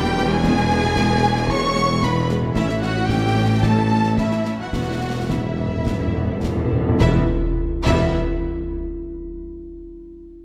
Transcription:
Already playing: E1 E2 E3 G3 E4 G4 B4 G5
0.04 E3 G3, snare
0.17 G3 B3, snare
0.25 E3
0.30 E3 G3 B3 G#4 G#5
0.34 E4
0.38 B4
0.43 E2 G#3 B3, concert bass drum, snare
0.57 E3 G#3, snare
0.69 G#3 B3, snare
0.84 E3 G#3
0.96 G#3 B3, concert bass drum, snare
1.09 E3 G#3
1.22 G#3 B3, snare
1.36 E3 G#3, snare
1.48 G#3 B3 C#5 C#6, concert bass drum
1.63 E3 G#3
1.76 G#3 B3, snare
1.90 E3 G#3
2.03 G#3 B3 B4 B5, concert bass drum, snare
2.16 E3 G#3
2.29 G#3 B3, snare
2.38 A2
2.42 E3 G#3 A3
2.46 E4
2.51 C#5 E5
2.55 A1 A2 A3 C#4 E4, concert bass drum, snare, crash
2.68 E3 E4, snare
2.81 A3 C#4 F#4 F#5, snare
2.96 E3 E4
3.09 A3 C#4 G4 G5, concert bass drum, snare
3.24 E3 E4
3.37 A3 C#4
3.50 E3 E4
3.62 A3 C#4 A4 A5, concert bass drum, snare
3.77 E3 E4
3.91 A3 C#4
4.04 E3 E4, snare
4.18 A3 C#4 E4 E5, concert bass drum, snare
4.31 E3 E4, snare
4.45 A3 C#4, snare
4.56 E2
4.60 E3 G3 E4 F#4 F#5
4.65 E4
4.69 E2 B4 F#5
4.73 E1 E2 E3 B3 F#4, concert bass drum, snare
4.82 E2
4.88 G3 E4
4.98 E2 E3 B3
5.06 E2
5.14 E2 G3 E4
5.22 E2
5.29 E2 E3 B3 E4 E5, concert bass drum, snare
5.37 E2
5.44 E2 G3 E4
5.53 E2
5.58 E2 F#2 E3 B3
5.68 E2 E4
5.72 G3
5.76 E2
5.84 E2 G2 E3 B3, concert bass drum, snare
5.92 E2
6.00 E2 G3 E4
6.07 E2
6.15 E2 E3 B3
6.24 E2
6.29 E2 G3 E4
6.40 E2 B2, concert bass drum, snare
6.44 E2 E3 B3
6.57 E2 G3 E4
6.65 E2
6.72 E2 E3 B3
6.80 E2
6.89 E2 G3 E4
6.97 E1 E2 E3 G3 E4 B4 E5, concert bass drum, snare
7.02 E1 E2 G3 B3 E5
7.81 E2 E3 E4 E5
7.86 E1 E2 G3 B3 E4, concert bass drum, snare, crash
7.91 B4 E5

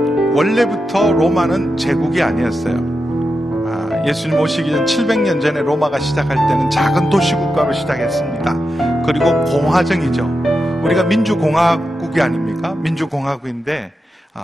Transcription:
Already playing: B2 F3 B3 D4 A4 B4 C5
0.17 G4
0.58 F4
0.98 E2 A3 C4 E4
1.42 C3
1.84 E3
2.24 E2
2.67 B2
3.09 E3
3.51 A2
3.90 E3 E5
4.32 C4 D5
4.73 E4 C5
5.16 B4
5.56 A4
5.99 D2
6.36 A2 A5
6.77 D3 G5
7.18 F3 F5
7.58 E5
7.99 D5
8.05 C5
8.12 D5
8.40 E2
8.79 B2 F5
9.20 E3 G#4 B4 E5
9.63 E2
10.04 B2
10.45 E3 D5
10.85 A2 E4 A4 C5
11.27 E3
11.70 C4
12.14 E3

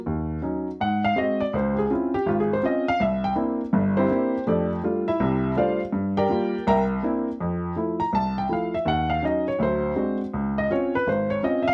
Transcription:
0.06 D#2
0.42 F#3 C#4 D#4
0.81 G#2 F#5
1.04 F5
1.16 G#3 C4 F#4 D#5
1.41 D5
1.53 C#2 C5
1.74 G4
1.78 G#4
1.90 C4 C#4 E4 F4
2.14 G4
2.26 G#1 F4
2.40 G#4
2.53 C5
2.63 C4 C#4 F4 D#5
2.88 F5
3.00 C2 E5
3.24 G5
3.35 A#3 C4 D4 E4
3.73 G1 G2
3.97 C4 E4 G4 C5
4.10 A#3 C4 D4 E4
4.47 F2 A3 D4 G4 A4 D5
4.84 G3 A3 D4 F4
5.08 E4 E5
5.20 C2 C3
5.56 G3 A3 D4 F4 C5 D5 F5
5.92 G2
6.17 G4 A#4 D5 G5
6.29 G3 A#3 F4
6.67 C2 A#4 E5 G5 A#5
7.03 A#3 C4 D4 E4
7.41 F2
7.76 F3 A3 E4
8.00 A#5
8.13 C2 A5
8.38 G5
8.49 F3 A3 E4 F5
8.74 E5
8.85 D#2 F#5
9.10 F5
9.22 F#3 C#4 D#4 D#5
9.48 C#5
9.59 D2 F#3
9.63 C5
9.96 G#3 C4 D4 F#4
10.34 C#2
10.58 D#5
10.70 C4 C#4 F4 C#5
10.95 B4
11.07 G#1 C5
11.30 C#5
11.43 C4 C#4 F4 D#5
11.63 E5
11.68 F5

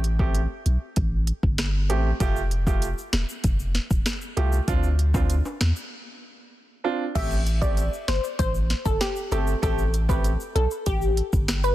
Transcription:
Already playing: A1
0.04 closed hi-hat
0.19 A3 C4 G4, kick
0.35 closed hi-hat
0.66 B1, closed hi-hat
0.96 A1, kick, closed hi-hat
1.27 closed hi-hat
1.43 G1, kick
1.58 cross-stick, snare, closed hi-hat
1.89 A1 A3 C4 G4, closed hi-hat
2.20 F1 A3 F4 G4, kick, closed hi-hat, shaker
2.36 shaker
2.51 closed hi-hat
2.67 A3 F4 G4, kick, shaker
2.82 closed hi-hat, shaker
2.98 shaker
3.13 E1, cross-stick, snare, closed hi-hat
3.29 shaker
3.44 F1, kick, closed hi-hat, shaker
3.60 shaker
3.75 snare, closed hi-hat
3.91 E1, kick, shaker
4.06 cross-stick, snare, closed hi-hat, shaker
4.21 shaker
4.37 C2 A3 F4 G4, closed hi-hat
4.52 shaker
4.68 D2 C4 D4 F4, kick, closed hi-hat, shaker
4.83 shaker
4.99 closed hi-hat
5.14 C4 D4 F4, kick, high timbale, shaker
5.30 closed hi-hat, shaker
5.45 high timbale, shaker
5.61 E2, cross-stick, snare, closed hi-hat
5.76 shaker
6.84 C4 D4 F4
7.15 A1 A3 C4 G4 E5, kick, closed hi-hat, crash, shaker
7.31 shaker
7.46 closed hi-hat, shaker
7.61 A3 C4 G4 D5, kick, shaker
7.77 closed hi-hat, shaker
7.93 shaker
8.08 G1 C5, cross-stick, snare, closed hi-hat
8.24 shaker
8.39 A1 C5, kick, closed hi-hat, shaker
8.55 shaker
8.70 snare, closed hi-hat
8.85 G1 A4, kick, shaker
9.01 G4, cross-stick, snare, closed hi-hat, shaker
9.16 shaker
9.32 G1 A3 C4 G4 A4, closed hi-hat, shaker
9.47 shaker
9.62 A1 A3 C4 G4 A4, kick, closed hi-hat, shaker
9.79 shaker
9.94 closed hi-hat, shaker
10.09 A3 C4 G4 B4, kick, shaker
10.24 closed hi-hat, shaker
10.40 shaker
10.55 B1 A4, closed hi-hat
10.71 shaker
10.86 A1 G4, kick, closed hi-hat, shaker
11.02 shaker
11.17 closed hi-hat
11.33 G1, kick, shaker
11.48 cross-stick, snare, closed hi-hat, shaker
11.64 B4, shaker

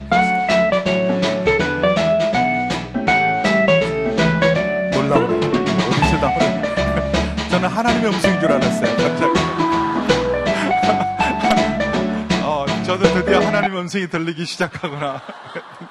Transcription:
0.11 D2 D3 F#3 A3 C#4 F#4 F#5, brush sweep, kick, snare
0.48 D3 F#3 A3 C#4 F#4 E5, kick, snare, hi-hat pedal
0.72 F#3 D5, snare
0.85 A1 D3 F#3 A3 C#4 F#4 C#5, brush sweep, kick, snare
1.09 C#4 D4 F#4 A4
1.22 D3 F#3 A3 C#4 F#4, kick, snare, hi-hat pedal
1.46 C#3 A4, kick, snare
1.59 E2 D3 E3 B3 D4 G#4 B4, brush sweep, kick, snare
1.83 F#3 D5
1.96 E3 G#3 B3 D4 G#4 E5, kick, snare, hi-hat pedal
2.19 snare
2.33 B1 E3 B3 D4 G#4 F#5, brush sweep, kick, snare
2.70 E3 B3 D4 G#4, kick, snare, hi-hat pedal
2.94 A3 C#4 E4 G4
3.07 A1 C#3 E3 A3 C#4 G4 F#5, brush sweep, kick, snare
3.44 A1 C#3 E3 G3 A3 C#4 G4 E5, kick, snare, hi-hat pedal
3.67 E3 C#5, snare
3.81 B1 C#3 E3 A3 C#4 G4 A4, brush sweep, kick, snare
4.05 A3 C#4 E4 G4
4.17 C#2 C#3 E3 A3 C#4 G4 B4, kick, snare, hi-hat pedal
4.41 E3 C#5, snare
4.55 D2 D3 F#3 A3 C#4 F#4 D5, brush sweep, kick, snare
4.92 D3 F#3 A3 C#4 F#4, kick, snare, hi-hat pedal
5.15 F#4 B4
5.28 A1 D3 F#3 A3 C#4 F4 F#4 A4
5.41 mid tom
5.52 A3 C#4 D4 F#4, mid tom
5.66 D3 F#3 A3 C#4 F#4, snare, hi-hat pedal
5.78 snare
5.91 snare
6.02 D2 D3 F#3 A3 C#4 D4 F#4 A4 A5, brush sweep, kick, snare, crash
6.27 F#5
6.39 B1 D3 F#3 A3 C#4 D4 F#4 A4 E5, kick, snare, hi-hat pedal
6.63 D5, snare
6.76 C#2 D3 F#3 A3 C#4 F#4 D5, brush sweep, kick, snare
7.13 D2 D3 F#3 A3 C#4 F#4, kick, snare, hi-hat pedal
7.37 snare
7.50 B1 B2 F#3 A3 D4 F#4, brush sweep, kick, snare
7.73 muted upright bass stroke
7.87 E2 B2 F#3 A3 D4 F#4, kick, snare, hi-hat pedal
8.11 snare
8.24 F#2 B2 F#3 A3 D4 F#4 D5, brush sweep, kick, snare
8.47 A3 B3 D4 F#4 A4 E5
8.61 A2 B2 F#3 A3 D4 F#4, kick, snare, hi-hat pedal
8.84 D5, snare
8.97 B2 E3 B3 D4 G#4 B4, brush sweep, kick, snare
9.21 E4
9.34 E2 B2 E3 B3 D4 F#4 G#4, kick, snare, hi-hat pedal
9.58 E4, snare
9.72 D2 B2 E3 B3 D4 G#4, brush sweep, kick, snare
9.95 G#3 B3 D4 E4 G#4
10.09 B1 B2 E3 B3 D4 G#4 B4, kick, snare, hi-hat pedal
10.34 D5
10.45 A1 D3 G3 D4 E4 A4 E5, brush sweep, kick, snare
10.71 F#5
10.82 G1 D3 G3 D4 E4 A4, kick, snare, hi-hat pedal
11.19 D2 D3 G3 D4 E4 A4 A5, brush sweep, kick, snare
11.42 A3 D4 E4 G4 A4 F#5, snare
11.56 C#2 D3 G3 D4 E4 A4 E5, kick, snare, hi-hat pedal
11.80 D5, snare
11.92 D2 D3 F#3 A3 C#4 D4 F#4 A4, brush sweep, kick, snare
12.29 B1 D3 F#3 A3 C#4 F#4, kick, snare, hi-hat pedal
12.66 A1 D3 F#3 A3 C#4 F#4, brush sweep, kick, snare
13.03 D2 D3 F#3 A3 C#4 F#4 B4, kick, snare, hi-hat pedal
13.26 G#3 B3 D4 E4 G#4 D5
13.40 E2 E3 B3 D4 G#4 E5, brush sweep, kick, snare
13.63 F#5

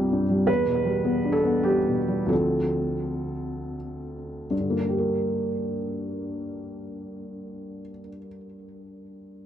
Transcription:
Already playing: C2 G2 G3 C4 F4 G4
0.12 G2
0.29 G3
0.47 E2 B4
0.66 B2
0.85 G3
1.04 B3
1.24 D4
1.32 A4
1.44 B3
1.63 G3 G4
1.87 B2
2.08 G3
2.26 D2 F3 C4 D4 A4
4.50 G2
4.60 D3
4.70 A#3
4.79 D4
4.89 G4
4.98 A#4

